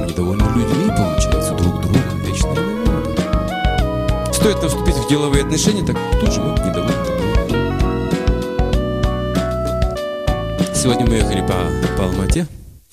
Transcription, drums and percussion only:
0.09 closed hi-hat medium
0.39 kick medium
0.39 closed hi-hat medium
0.39 muted conga soft
0.39 low conga medium
0.70 snare loud
0.70 closed hi-hat medium
0.70 high conga medium
0.88 high conga medium
1.01 open hi-hat medium
1.18 kick medium
1.32 kick loud
1.32 closed hi-hat medium
1.32 muted conga soft
1.63 closed hi-hat medium
1.94 snare loud
1.94 closed hi-hat medium
1.94 high conga medium
2.10 closed hi-hat soft
2.24 closed hi-hat medium
2.24 muted conga soft
2.41 kick medium
2.55 closed hi-hat medium
2.55 low conga medium
2.85 kick medium
2.85 closed hi-hat medium
2.85 muted conga soft
3.17 snare loud
3.17 closed hi-hat medium
3.17 high conga medium
3.33 kick medium
3.33 high conga medium
3.48 closed hi-hat medium
3.65 kick medium
3.78 kick loud
3.78 closed hi-hat medium
4.08 kick loud
4.08 closed hi-hat medium
4.40 snare loud
4.40 closed hi-hat medium
4.40 high conga medium
4.56 closed hi-hat soft
4.72 closed hi-hat medium
4.72 muted conga soft
4.88 kick medium
5.03 closed hi-hat medium
5.33 kick medium
5.33 closed hi-hat medium
5.33 muted conga soft
5.33 low conga medium
5.64 snare loud
5.64 closed hi-hat medium
5.64 high conga medium
5.81 high conga medium
5.96 open hi-hat soft
6.12 kick medium
6.26 kick loud
6.26 closed hi-hat medium
6.57 kick loud
6.57 closed hi-hat medium
6.88 snare loud
6.88 closed hi-hat medium
6.88 high conga medium
7.04 closed hi-hat medium
7.18 open hi-hat soft
7.18 muted conga soft
7.35 kick medium
7.49 closed hi-hat medium
7.49 low conga medium
7.79 kick medium
7.79 closed hi-hat medium
7.79 muted conga medium
8.11 snare loud
8.11 closed hi-hat medium
8.11 high conga medium
8.27 kick medium
8.27 high conga medium
8.42 closed hi-hat medium
8.59 kick medium
8.73 kick loud
8.73 closed hi-hat medium
8.73 muted conga soft
9.03 kick medium
9.03 closed hi-hat medium
9.35 snare medium
9.35 closed hi-hat medium
9.35 high conga medium
9.51 closed hi-hat soft
9.65 closed hi-hat medium
9.65 muted conga soft
9.82 kick medium
9.82 closed hi-hat medium
9.97 closed hi-hat medium
10.28 kick medium
10.28 closed hi-hat medium
10.28 muted conga soft
10.28 low conga medium
10.58 snare loud
10.58 closed hi-hat medium
10.58 high conga medium
10.74 high conga medium
10.89 closed hi-hat medium
11.07 kick medium
11.07 snare soft
11.21 kick loud
11.21 closed hi-hat medium
11.51 closed hi-hat medium
11.82 snare loud
11.82 closed hi-hat medium
11.82 high conga medium
12.12 closed hi-hat medium
12.12 muted conga soft
12.30 kick medium

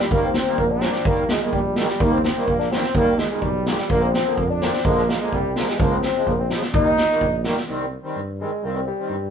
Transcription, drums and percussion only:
0.11 kick medium
0.34 snare medium
0.58 kick medium
0.81 snare medium
0.93 snare medium
1.05 kick loud
1.29 snare medium
1.41 snare soft
1.53 kick medium
1.76 snare medium
1.88 snare medium
2.00 kick medium
2.24 snare medium
2.48 kick medium
2.60 snare soft
2.72 snare medium
2.83 snare medium
2.95 kick medium
3.18 snare medium
3.42 kick medium
3.66 snare medium
3.78 snare medium
3.90 kick medium
4.14 snare medium
4.38 kick medium
4.61 snare medium
4.73 snare medium
4.85 kick medium
4.97 snare soft
5.09 snare medium
5.33 kick medium
5.56 snare medium
5.68 snare medium
5.80 kick loud
6.02 snare medium
6.27 kick medium
6.50 snare medium
6.62 snare medium
6.74 kick loud
6.97 snare medium
7.10 snare soft
7.21 kick medium
7.44 snare medium
7.57 snare medium

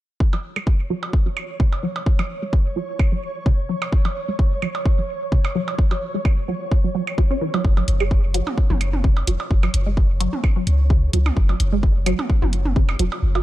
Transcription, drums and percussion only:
0.20 kick loud
0.33 percussion blips medium
0.56 percussion blips medium
0.67 kick loud
1.03 percussion blips soft
1.13 kick loud
1.37 percussion blips medium
1.60 kick loud
1.72 percussion blips medium
1.96 percussion blips medium
2.06 kick loud
2.19 percussion blips medium
2.53 kick loud
2.99 kick loud
2.99 percussion blips medium
3.46 kick loud
3.82 percussion blips medium
3.92 kick loud
4.05 percussion blips medium
4.39 kick loud
4.62 percussion blips medium
4.75 percussion blips medium
4.86 kick loud
5.32 kick loud
5.45 percussion blips medium
5.68 percussion blips medium
5.79 kick loud
5.91 percussion blips medium
6.25 kick loud
6.25 percussion blips medium
6.72 kick loud
7.07 percussion blips medium
7.18 kick loud
7.54 percussion blips medium
7.65 kick loud
7.77 percussion blips medium
7.88 closed hi-hat medium
8.00 percussion blips medium
8.11 kick loud
8.34 closed hi-hat medium
8.47 mid tom medium
8.47 percussion blips medium
8.58 kick loud
8.70 mid tom medium
8.81 closed hi-hat medium
8.81 percussion blips medium
8.93 mid tom medium
9.04 kick loud
9.17 percussion blips medium
9.27 closed hi-hat medium
9.40 percussion blips medium
9.51 kick loud
9.63 percussion blips medium
9.74 closed hi-hat medium
9.97 kick loud
10.20 closed hi-hat medium
10.33 mid tom medium
10.44 kick loud
10.44 percussion blips medium
10.67 closed hi-hat medium
10.90 kick loud
11.13 closed hi-hat medium
11.26 mid tom medium
11.26 percussion blips medium
11.37 kick loud
11.49 percussion blips medium
11.60 closed hi-hat medium
11.83 kick loud
12.06 closed hi-hat medium
12.06 percussion blips medium
12.19 mid tom medium
12.19 percussion blips soft
12.30 kick loud
12.42 mid tom medium
12.53 closed hi-hat medium
12.65 mid tom medium
12.76 kick loud
12.89 percussion blips medium
12.99 closed hi-hat medium
13.12 percussion blips medium
13.35 percussion blips medium

